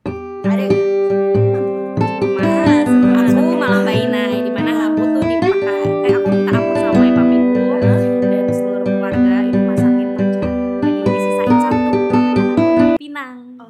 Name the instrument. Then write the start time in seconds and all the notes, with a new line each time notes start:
steel-string acoustic guitar
0.06 E2 G4
0.44 G3
0.70 E3 G4
1.10 G3
1.34 A2 C4
1.97 E3 A4
2.21 G4
2.39 G3
2.43 E4
2.64 E2 D4
2.86 B3
3.02 G3
3.27 E3 G3
3.67 G3
3.93 B2 A3
4.32 A3
4.58 D#3 D#4
4.97 A3
5.22 E2 E4
5.42 G4
5.62 D4
5.85 E3
6.09 G4
6.26 G3
6.32 G4
6.51 B2 E4
6.75 D4
6.92 G3 B3
7.16 E3
7.55 G3
7.82 A2 G3
8.22 G3
8.48 E3
8.86 G3
9.12 E2 B3
9.53 G3
9.77 E3 B3
10.18 G3
10.42 E2 G4
10.82 D4
11.06 G3 B4
11.46 B3 A#4
11.71 E2 A4
11.93 G4
12.10 B3 A4
12.36 G3 G4
12.57 E4
12.76 B3 D4